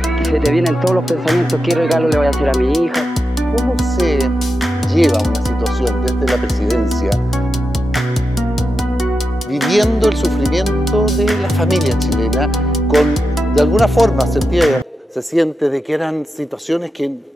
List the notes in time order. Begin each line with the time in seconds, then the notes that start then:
Already playing: B1 B3 G4
0.04 E4, closed hi-hat
0.25 C#2 B3, closed hi-hat
0.35 B1
0.45 B2, closed hi-hat
0.66 C#4, closed hi-hat
0.87 B2, closed hi-hat
1.08 closed hi-hat
1.29 B2, clap, closed hi-hat
1.50 closed hi-hat
1.71 A#3, closed hi-hat
1.91 B2, closed hi-hat
2.12 B1 B3, closed hi-hat
2.33 F#4, closed hi-hat
2.54 B3, closed hi-hat
2.75 closed hi-hat
2.96 B3, clap, closed hi-hat
3.16 B1, closed hi-hat
3.37 D4, closed hi-hat
3.58 B3, closed hi-hat
3.79 B1 B3, closed hi-hat
4.00 G4, closed hi-hat
4.21 B3, closed hi-hat
4.41 open hi-hat
4.62 F#2 B3, clap, closed hi-hat
4.83 F#2, closed hi-hat
5.04 D4, closed hi-hat
5.09 closed hi-hat
5.14 closed hi-hat
5.19 closed hi-hat
5.25 B1 B3, closed hi-hat
5.35 closed hi-hat
5.45 B1 B3, closed hi-hat
5.66 G4, closed hi-hat
5.87 B3, closed hi-hat
6.08 closed hi-hat
6.29 B3, clap, closed hi-hat
6.50 B1, closed hi-hat
6.70 E4, closed hi-hat
6.91 C#2 B3, closed hi-hat
7.02 B1
7.12 B1 B2, closed hi-hat
7.33 C#4, closed hi-hat
7.54 B2, closed hi-hat
7.75 B1, closed hi-hat
7.95 B2, clap, closed hi-hat
8.16 B1, closed hi-hat
8.37 A#3, closed hi-hat
8.48 A#1
8.58 B1 B2, closed hi-hat
8.79 B1 D3 F#3 B3, closed hi-hat
9.00 F#4, closed hi-hat
9.21 B3, closed hi-hat
9.41 closed hi-hat
9.62 B3, clap, closed hi-hat
9.83 B1, closed hi-hat
10.04 D4, closed hi-hat
10.25 B3, closed hi-hat
10.46 B1 B3 G4, closed hi-hat
10.66 G4, closed hi-hat
10.87 B3, closed hi-hat
11.08 open hi-hat
11.29 F#2 B3, clap, closed hi-hat
11.50 F#2, closed hi-hat
11.70 D4, closed hi-hat
11.76 closed hi-hat
11.81 closed hi-hat
11.86 closed hi-hat
11.91 B1 B3, closed hi-hat
12.02 closed hi-hat
12.12 B1 E3 B3, closed hi-hat
12.33 G4, closed hi-hat
12.54 B3, closed hi-hat
12.75 closed hi-hat
12.95 B3, clap, closed hi-hat
13.16 B1, closed hi-hat
13.37 E4, closed hi-hat
13.58 C#2 B3, closed hi-hat
13.68 B1
13.79 B1 B2 C#3 F#3 A#3, closed hi-hat
14.00 C#4, closed hi-hat
14.21 B2, closed hi-hat
14.41 B1, closed hi-hat
14.62 B2, clap, closed hi-hat